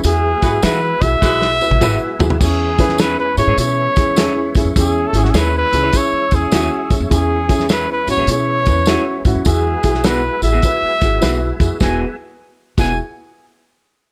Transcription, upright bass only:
X:1
M:4/4
L:1/16
Q:"Swing" 1/4=102
K:E
V:1 name="Upright bass" clef=bass
E,,2 G,,2 E,2 B,,,2 B,,,3 A,,, G,,, z =F,,2 | E,,4- E,, z G,, G,, B,,2 E,,3 z G,, =F,, | E,,2 G,,,2 D,,2 C,,2 z2 E,,2 D,, z F,, =F,, | E,,4- E,, z G,, G,, B,,2 E,,3 z G,, =F,, |
E,,2 B,,,4 A,,,2 z2 G,,,2 B,,,2 =F,, z | E,,, z4 z E,,,2 z8 |]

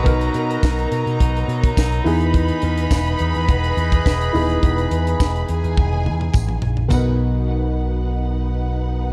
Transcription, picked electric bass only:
X:1
M:4/4
L:1/16
Q:1/4=105
K:B
V:1 name="Picked electric bass" clef=bass
B,,,2 B,,2 B,,,2 B,, B,, B,,,2 B,,2 B,,,2 E,,2- | E,,2 E,,2 E,,,2 E,, E,, E,,,2 E,,2 E,,,2 D,,,2 | E,,,2 E,,2 E,,,2 E,, E,, E,,,2 E,,2 =A,,,2 ^A,,,2 | B,,,16 |]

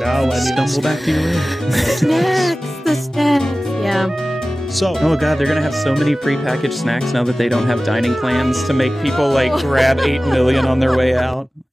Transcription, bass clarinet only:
X:1
M:4/4
L:1/8
Q:"Swing" 1/4=233
K:E
V:1 name="Bass clarinet" clef=bass
E,,4 B,,4 | E,,2 F,,2 G,,2 B,,2 | =C,2 ^C, z =D, D, =C,2 | ^A,,2 F,,2 G,,2 A,,2 |
B,,2 E,,2 F,,2 D,,2 | E,,2 F,,2 G,,2 B,, B,, | C,2 D, D, E,2 C,2 | B,,2 A,,2 G,,2 F,, F,, |
E,,2 F,,2 G,,2 F,, z | E,,8- | E,,8 |]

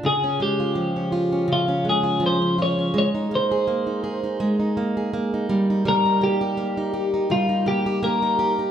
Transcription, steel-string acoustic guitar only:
X:1
M:4/4
L:1/16
Q:"Swing 16ths" 1/4=82
K:Dblyd
V:1 name="Steel-string acoustic guitar"
D, D A, F F, D F D D, D A, F F, D F D | A, E B, A B, E A E A, E B, A B, E G, E | G, E B, G B, E G E G, E B, G B, E G E |]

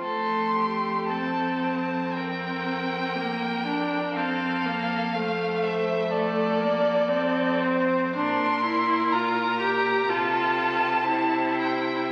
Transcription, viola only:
X:1
M:4/4
L:1/8
Q:1/4=60
K:F
V:1 name="Viola"
A,2 C2 C2 B, D | C B, A,2 A, B, C2 | D E F G F2 E2 |]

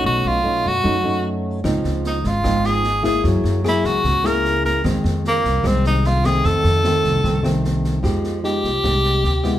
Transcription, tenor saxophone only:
X:1
M:4/4
L:1/8
Q:1/4=150
K:Fphr
V:1 name="Tenor saxophone"
^F =F2 ^F3 z2 | z2 E F2 A2 A | z2 _F G2 B2 B | z2 B,2 C E F A |
=A6 z2 | [K:Fdor] z2 G6 |]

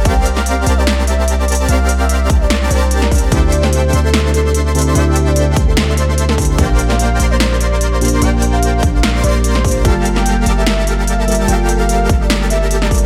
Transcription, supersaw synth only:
X:1
M:4/4
L:1/8
Q:"Swing 16ths" 1/4=147
K:Gdor
V:1 name="Supersaw synth"
[CGBdf]3 [CGBda]4- [CGBda] | [CGBdf]3 [CGBda]2 [CGBda]3 | [DAceg]3 [DAcec']4- [DAcec'] | [DAceg]3 [DAcec']4- [DAcec'] |
[B,Bcdg]3 [B,Bcdc']4- [B,Bcdc'] | [B,Bcdg]3 [cc']2 [B,Bcdc']3 | [G,GABf]3 [G,GABa]4- [G,GABa] | [G,GABf]3 [G,GABa]4- [G,GABa] |]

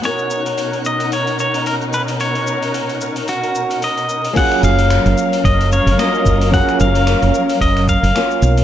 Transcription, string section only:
X:1
M:4/4
L:1/8
Q:"Swing 16ths" 1/4=111
K:F#
V:1 name="String section"
[B,,CDA]8- | [B,,CDA]8 | [F,CAe]8- | [F,CAe]8 |]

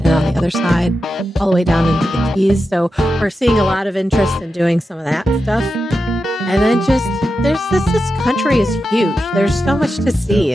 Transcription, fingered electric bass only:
X:1
M:4/4
L:1/16
Q:1/4=92
K:Cdor
V:1 name="Fingered electric bass" clef=bass
C,,3 z B,,,2 z4 B,,,2 z C,, z =E,,, | z2 F,,,2 z F,,,2 z2 F,,,2 z4 z | C,,3 z B,,,2 z4 B,,,2 z C,, z =E,,, | F,,,3 z A,,,2 z4 F,,,2 z F,, B,,, =B,,, |]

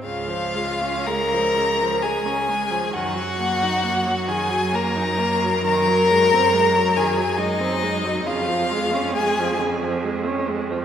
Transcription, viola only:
X:1
M:3/4
L:1/16
Q:1/4=67
K:Db
V:1 name="Viola" clef=bass
D, F, A, D A, F, D, F, A, D A, F, | E, G, B, E B, G, E, G, B, E B, G, | E, G, A, C A, G, E, G, A, C A, G, | D, F, A, D A, F, D, F, A, D A, F, |]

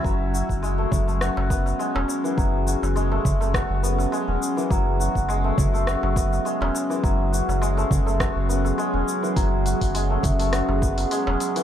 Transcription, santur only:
X:1
M:4/4
L:1/16
Q:"Swing 16ths" 1/4=103
K:F#m
V:1 name="Santur"
F, z F2 G, A, z A, F2 B, z G, C z E, | F, z F2 G, A, z A, F2 B, z G, C z E, | F, z F2 G, A, z A, F2 B, z G, C z E, | F, z F2 G, A, z A, F2 B, z G, C z E, |
F, z F2 G, A, z A, F2 B, z G, C z E, |]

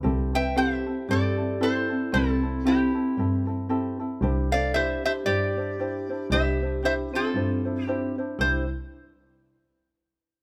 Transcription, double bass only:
X:1
M:4/4
L:1/8
Q:"Swing" 1/4=115
K:C
V:1 name="Double bass" clef=bass
C,,4 G,,4 | C,,4 G,,4 | C,,4 G,,4 | C,,4 G,,4 |
C,, z6 z |]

